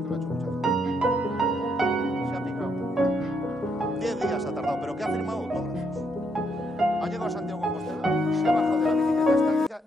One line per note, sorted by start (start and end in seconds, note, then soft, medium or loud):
0.00 0.61 E2 medium
0.00 0.68 D#3 soft
0.00 0.10 E3 soft
0.00 0.68 G#3 medium
0.00 0.46 B3 medium
0.00 0.61 G#4 medium
0.00 0.64 G#5 loud
0.10 0.40 E3 medium
0.30 0.59 B2 medium
0.46 0.65 B3 soft
0.64 2.95 F#2 medium
0.64 1.00 A#4 medium
0.64 1.02 A#5 medium
0.86 1.15 C#3 soft
1.01 1.34 A#3 soft
1.01 1.39 B4 medium
1.01 1.40 B5 medium
1.24 1.54 G#3 soft
1.40 1.72 C#3 soft
1.40 1.78 A#4 medium
1.40 1.79 A#5 medium
1.62 1.93 A#3 soft
1.79 2.13 G#3 soft
1.79 2.96 F#4 medium
1.79 2.99 F#5 medium
2.02 2.33 C#3 soft
2.21 2.40 B2 soft
2.42 2.72 C#3 soft
2.60 2.92 F#3 soft
2.80 3.00 A#3 soft
2.97 5.48 B1 medium
2.97 3.76 C#4 medium
2.97 3.79 C#5 medium
3.20 3.52 D#3 soft
3.43 3.74 B3 soft
3.63 3.94 G#3 soft
3.81 4.14 D#3 soft
3.81 4.20 G#4 medium
3.81 4.22 G#5 medium
4.03 4.36 B3 soft
4.21 4.56 G#3 soft
4.21 4.62 F#4 medium
4.21 4.64 F#5 medium
4.46 4.78 D#3 soft
4.63 4.86 C#3 soft
4.63 5.04 F4 soft
4.63 5.07 F5 medium
4.86 5.21 D#3 soft
5.06 5.43 F#2 soft
5.06 5.48 F#4 medium
5.06 5.51 F#5 medium
5.32 5.53 B3 soft
5.50 8.04 C#2 soft
5.50 6.76 D#4 soft
5.50 6.79 D#5 medium
5.74 6.08 F3 soft
5.96 6.29 B3 soft
6.16 6.50 G#3 soft
6.35 6.71 F3 soft
6.35 6.76 G#4 soft
6.35 6.78 G#5 medium
6.58 6.92 B3 soft
6.79 7.13 G#3 soft
6.79 7.19 F4 medium
6.79 7.22 F5 medium
7.03 7.36 F3 soft
7.21 7.44 D#3 soft
7.21 7.62 F#4 soft
7.21 7.65 F#5 medium
7.42 7.78 F3 soft
7.63 7.99 G#2 soft
7.63 8.04 G#4 medium
7.63 8.06 G#5 medium
7.86 8.07 B3 soft
8.04 9.67 G#1 medium
8.04 8.44 F#4 medium
8.04 8.46 F#5 medium
8.08 9.67 D#4 medium
8.26 8.59 D#4 medium
8.45 8.79 B3 soft
8.45 8.85 F4 medium
8.45 8.87 F5 medium
8.68 8.85 D#4 soft
8.85 9.20 B3 soft
8.85 9.07 D#4 medium
8.85 9.26 D#5 medium
9.08 9.40 D#4 soft
9.26 9.59 B3 soft
9.26 9.67 C#4 medium
9.26 9.67 C#5 medium
9.46 9.67 D#4 soft